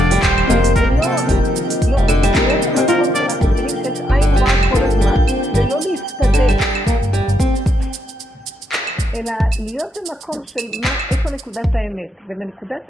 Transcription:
Already playing: analog synth bass F1, ambient pad C3 F3 A#3 F4 D#5, nylon-string guitar D3, felt piano C4 G4 A#4 D#5, muted trumpet D5, synth texture G5
0.11 nylon-string guitar G3, open hi-hat, shaker
0.22 analog synth bass D#1, muted trumpet C5, kick, clap, open hi-hat, shaker
0.38 claves
0.47 analog synth bass F1, nylon-string guitar A#3, felt piano C4 G4 A#4 D#5, shaker
0.64 open hi-hat, shaker
0.76 nylon-string guitar G3, muted trumpet A#4, kick, open hi-hat, shaker
0.91 analog synth bass A#1
1.02 nylon-string guitar C4, muted trumpet A4, claves, shaker
1.17 open hi-hat, shaker
1.27 analog synth bass F1, nylon-string guitar G3, felt piano C4 D#4 G4 A#4, ambient pad D#5, kick, open hi-hat, shaker
1.45 shaker
1.56 shaker
1.70 open hi-hat, shaker
1.82 kick, open hi-hat, shaker
1.97 analog synth bass F1, nylon-string guitar G3, shaker
2.08 nylon-string guitar D3, claves, shaker
2.23 nylon-string guitar G3, open hi-hat, claves, shaker
2.34 felt piano C4 D#4 G4 A#4, kick, clap, open hi-hat, shaker
2.50 claves
2.62 shaker
2.75 felt piano C4 G4 D#5, nylon-string guitar C4, open hi-hat, shaker
2.79 felt piano C5
2.88 nylon-string guitar F4, muted trumpet A#4, open hi-hat, shaker
3.04 shaker
3.14 nylon-string guitar D4, muted trumpet D5, shaker
3.29 open hi-hat, shaker
3.39 analog synth bass G1, nylon-string guitar G3, felt piano A#3 D4 F4, synth texture G5, kick, shaker
3.43 felt piano A4
3.57 shaker
3.69 shaker
3.84 shaker
3.96 shaker
4.09 analog synth bass G1, nylon-string guitar G3
4.21 nylon-string guitar D3, shaker
4.36 nylon-string guitar G3, shaker
4.47 analog synth bass F1, clap, shaker
4.63 claves
4.72 analog synth bass G1, felt piano A#3 D4 F4 A4, nylon-string guitar A#3, kick, shaker
4.90 shaker
5.01 nylon-string guitar G3, shaker
5.16 analog synth bass A#1, kick
5.28 nylon-string guitar C4, claves, shaker
5.43 shaker
5.54 analog synth bass G1, nylon-string guitar G3, shaker
5.70 shaker
5.82 shaker
5.97 shaker
6.08 shaker
6.22 analog synth bass G1, nylon-string guitar G3, shaker
6.34 nylon-string guitar D3, claves, shaker
6.49 nylon-string guitar G3, claves, shaker
6.60 kick, clap, shaker
6.75 claves
6.87 nylon-string guitar A#3, kick, shaker
7.02 analog synth bass G1, shaker
7.13 nylon-string guitar G3, shaker
7.28 analog synth bass G1, shaker
7.40 nylon-string guitar C4, kick, shaker
7.56 shaker
7.66 kick, shaker
7.82 shaker
7.93 shaker
8.09 shaker
8.20 shaker
8.47 shaker
8.62 shaker
8.72 clap, shaker
8.87 claves
8.99 kick, shaker
9.15 shaker
9.26 shaker
9.40 kick
9.52 claves, shaker
9.68 shaker
9.79 shaker
9.94 shaker
10.06 shaker
10.21 shaker
10.33 shaker
10.48 shaker
10.58 claves, shaker
10.73 claves, shaker
10.84 kick, clap, shaker
10.99 claves
11.11 kick, shaker
11.27 shaker
11.38 shaker
11.53 shaker
11.64 kick

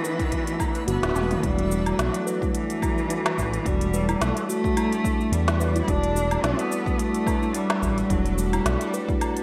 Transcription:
Already playing: cello E3, analog synth pad E3 A3 D4 F#4 B4, synth texture B3 E5
0.04 steel tongue drum B4, cabasa
0.19 steel tongue drum E4, kick, closed hi-hat, cabasa
0.32 kick, closed hi-hat, cabasa
0.47 closed hi-hat, cabasa
0.60 steel tongue drum E4, kick, cabasa, low woodblock
0.75 closed hi-hat, cabasa
0.88 analog synth bass G1, cello B3, steel tongue drum F#4, closed hi-hat, cabasa
1.03 analog synth bass D1, snare, closed hi-hat, high tom, cabasa
1.15 analog synth bass E1, mid tom, cabasa
1.31 steel tongue drum E4, closed hi-hat, mid tom, cabasa
1.41 analog synth bass E1, synth keys E3 A3 D4, cello G3, analog synth pad F#4 A4 D5, kick, closed hi-hat, cabasa
1.46 synth keys F#4
1.59 closed hi-hat
1.72 cabasa
1.86 steel tongue drum E4, closed hi-hat, cabasa, low woodblock
1.99 analog synth bass B1, cello F#3, snare, closed hi-hat, cabasa
2.14 closed hi-hat, cabasa
2.27 steel tongue drum B4, cabasa
2.41 synth keys G3 A3 D4 F#4, steel tongue drum E4, kick, cabasa
2.55 cello E3, closed hi-hat, cabasa
2.70 closed hi-hat, cabasa
2.81 synth keys G3 A3 D4 E4, steel tongue drum F#4, kick, cabasa, low woodblock
2.98 cabasa
3.10 steel tongue drum E4, closed hi-hat, cabasa
3.26 snare, closed hi-hat, low woodblock
3.38 analog synth bass A1, kick, cabasa
3.53 steel tongue drum E4, closed hi-hat, cabasa
3.64 analog synth bass E1, synth keys G3 A3 D4, cello G3, kick, closed hi-hat, cabasa
3.68 synth keys F#4
3.81 closed hi-hat, cabasa
3.94 steel tongue drum B4, cabasa
4.09 steel tongue drum E4, closed hi-hat, cabasa, low woodblock
4.21 analog synth bass B1, cello A3, snare, closed hi-hat, cabasa
4.37 closed hi-hat, cabasa
4.49 cello A3, steel tongue drum F#4, cabasa
4.63 synth keys G3 A3 D4 F#4, kick, cabasa
4.77 steel tongue drum E4, closed hi-hat, cabasa, low woodblock
4.93 closed hi-hat, cabasa
5.03 synth keys G3 A3 D4 E4, kick, cabasa
5.20 steel tongue drum E4, cabasa
5.32 analog synth bass E2, cello G3, closed hi-hat, cabasa
5.48 snare, closed hi-hat, cabasa
5.60 steel tongue drum B4, cabasa
5.75 steel tongue drum E4, closed hi-hat, cabasa
5.81 cello E4
5.86 analog synth bass E1, synth keys G3 A3 D4, cello D4, kick, closed hi-hat, cabasa
5.90 synth keys F#4
6.04 closed hi-hat
6.16 steel tongue drum F#4, cabasa
6.31 closed hi-hat, cabasa, low woodblock
6.43 analog synth bass B1, cello B3, steel tongue drum E4, snare, closed hi-hat, cabasa
6.59 closed hi-hat, cabasa
6.72 cabasa
6.85 synth keys G3 A3 D4 F#4, steel tongue drum E4, kick, cabasa
6.99 cello A3, closed hi-hat, cabasa
7.15 closed hi-hat, cabasa
7.25 synth keys G3 A3 D4, steel tongue drum B4, kick, cabasa, low woodblock
7.29 synth keys E4
7.42 steel tongue drum E4, cabasa
7.55 cello G3, closed hi-hat, cabasa
7.70 snare, closed hi-hat, low woodblock
7.82 analog synth bass A1, steel tongue drum F#4, kick, cabasa
7.98 closed hi-hat, cabasa
8.08 analog synth bass E1, cello F#3, synth keys G3 A3 D4, steel tongue drum E4, kick, closed hi-hat, cabasa
8.12 synth keys F#4
8.26 closed hi-hat, cabasa
8.37 cello G3, cabasa
8.53 steel tongue drum E4, closed hi-hat, cabasa, low woodblock
8.66 analog synth bass B1, snare, closed hi-hat, cabasa
8.81 closed hi-hat, cabasa
8.94 steel tongue drum B4, cabasa
9.08 synth keys G3 A3 D4 F#4, steel tongue drum E4, kick, cabasa
9.21 closed hi-hat, cabasa, low woodblock
9.37 closed hi-hat, cabasa

